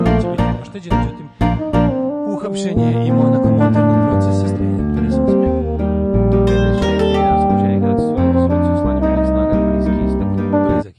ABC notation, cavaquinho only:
X:1
M:4/4
L:1/16
Q:1/4=89
K:Bb
V:1 name="Cavaquinho"
[FBd] z [FBd] z2 [FBd] z2 [FBd] z [FBd] z4 z | z16 | z16 | z16 |]